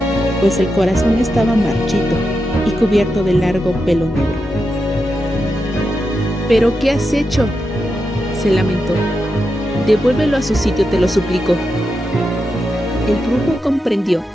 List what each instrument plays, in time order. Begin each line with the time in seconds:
Already playing: detuned saw bass A#1, trombone section F3 A#3, ambient pad F3 C#4 F4, french horn section C#4, violin section A#4 C#5
0.14 double bass section A#1, tuba A#1, cello section A#2, viola section C#4, taiko low-mid
0.54 double bass section A#1, tuba A#1, cello section A#2, viola section A#3
0.93 detuned saw bass D#1, cello section D#2, tuba D#2, double bass section D#2, trombone section D#3 F#3, ambient pad D#3 D#4 F#4, french horn section A#3, viola section D#4 F#4, violin section F#4 A#4 D#5, taiko
1.34 double bass section D#2, cello section D#2, tuba D#2, viola section F#3, taiko low-mid
1.75 taiko low-mid
2.13 double bass section D#2, tuba D#2, cello section D#2, viola section F#3, taiko low-mid
2.54 cello section D#2, double bass section D#2, tuba D#2, viola section D#4
2.94 cello section D#2, tuba D#2, double bass section D#2, viola section F#3, french horn section B3, violin section B4, taiko high
3.34 double bass section D#2, cello section D#2, tuba D#2, viola section F#3, taiko mid
3.74 cello section D#2, tuba D#2, double bass section D#2, viola section F#3, taiko low
4.13 double bass section G#1, detuned saw bass G#1, tuba G#1, cello section G#2, trombone section D#3 G#3, ambient pad D#3 G#3 D#4 G#4, french horn section C#4, viola section D#4 G#4, violin section B4 C#5 D#5, taiko
4.53 double bass section G#1, tuba G#1, cello section G#2, viola section G#3, taiko low-mid
4.95 taiko low-mid
5.33 double bass section G#1, tuba G#1, cello section G#2, viola section G#3, taiko low-mid
5.73 double bass section G#1, tuba G#1, cello section G#2, french horn section B3, viola section D#4, violin section B4
6.14 double bass section G#1, tuba G#1, cello section G#2, viola section G#3
6.53 double bass section G#1, tuba G#1, cello section G#2, viola section B3, taiko low-mid
6.93 double bass section G#1, tuba G#1, cello section G#2, viola section G#3
7.34 double bass section G#1, tuba G#1, detuned saw bass G#1, cello section G#2, trombone section D#3 G#3, ambient pad D#3 G#3 D#4 G#4, french horn section A#3, viola section D#4 G#4, violin section A#4 B4 D#5, taiko
7.73 tuba G#1, double bass section G#1, cello section G#2, viola section G#3, taiko low-mid
8.15 taiko low-mid
8.54 tuba G#1, double bass section G#1, cello section G#2, viola section G#3, taiko low-mid
8.94 tuba G#1, double bass section G#1, cello section G#2, french horn section G#3, viola section D#4, violin section G#4
9.34 tuba G#1, double bass section G#1, cello section G#2, viola section G#3, french horn section C#4, violin section C#5
9.74 tuba G#1, double bass section G#1, cello section G#2, viola section B3, taiko low-mid
10.14 tuba G#1, double bass section G#1, cello section G#2, viola section G#3
10.54 tuba A#1, double bass section A#1, detuned saw bass A#1, cello section A#2, trombone section F3 A#3, ambient pad F3 A#3 C#4 F4, french horn section D#4, viola section F4, violin section A#4 C#5 D#5, taiko
10.94 tuba A#1, double bass section A#1, cello section A#2, viola section A#3
11.74 double bass section A#1, tuba A#1, cello section A#2, viola section A#3
12.13 tuba A#1, double bass section A#1, cello section A#2, french horn section C#4, viola section F4, violin section C#5
12.54 tuba A#1, double bass section A#1, cello section A#2, viola section A#3
12.94 double bass section A#1, tuba A#1, cello section A#2, viola section C#4
13.34 double bass section A#1, tuba A#1, cello section A#2, viola section A#3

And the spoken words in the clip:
pues el corazón estaba marchito y cubierto de largo pelo negro. ¿Pero qué has hecho? se lamentó. Devuélvelo a su sitio, te lo suplico. El brujo comprendió